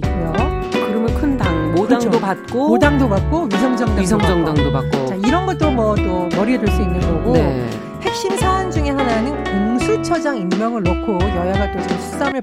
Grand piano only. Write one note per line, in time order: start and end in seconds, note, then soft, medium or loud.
0.02 0.61 G3 medium
0.02 0.62 B3 medium
0.02 0.62 D4 medium
0.02 0.62 F#4 medium
0.73 1.41 G3 medium
0.73 1.43 B3 medium
0.73 1.43 D4 medium
0.73 1.43 F#4 medium
1.43 2.57 G3 medium
1.43 2.57 C4 medium
1.43 2.57 C#4 medium
1.43 2.57 F4 medium
2.82 3.41 F#3 medium
2.82 3.41 A3 medium
2.82 3.41 C#4 medium
2.82 3.41 E4 medium
3.52 4.61 F#3 medium
3.52 4.61 A3 medium
3.52 4.61 C#4 medium
3.52 3.61 D4 medium
3.60 4.64 E4 medium
5.62 6.20 G3 medium
5.62 6.20 B3 medium
5.62 6.20 C#4 medium
5.62 6.21 E4 medium
6.32 7.02 G3 medium
6.32 7.02 B3 medium
6.32 7.01 C#4 medium
6.32 7.01 E4 medium
7.01 8.15 G#3 medium
7.01 8.15 A#3 medium
7.01 8.15 C#4 medium
7.01 8.15 E4 medium
8.41 8.83 A3 medium
8.41 8.83 C#4 medium
8.41 8.83 D4 medium
8.41 8.84 F#4 medium
8.98 9.23 A3 medium
8.98 9.23 C#4 medium
8.98 9.23 D4 medium
8.98 9.24 A4 medium
9.33 10.40 A3 medium
9.33 10.40 C#4 medium
9.33 10.40 D4 medium
9.33 10.40 F#4 medium
11.20 11.62 G3 medium
11.20 11.62 B3 medium
11.20 11.62 D4 medium
11.20 11.63 F#4 medium
11.77 12.02 G3 medium
11.77 12.02 B3 medium
11.77 12.02 D4 medium
11.77 12.03 F#4 medium
12.12 12.32 G3 medium
12.12 12.32 B3 medium
12.12 12.32 D4 medium
12.12 12.32 E4 medium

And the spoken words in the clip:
있고요. 그러면 큰 당, 모당도 그렇죠. 받고 모당도 받고 위성정당도, 위성정당도 받고. 받고. 자, 이런 것도 뭐또 머리에 둘수 있는 거고 네. 핵심 사안 중에 하나는 공수처장 임명을 놓고 여야가 또 지금 수싸움을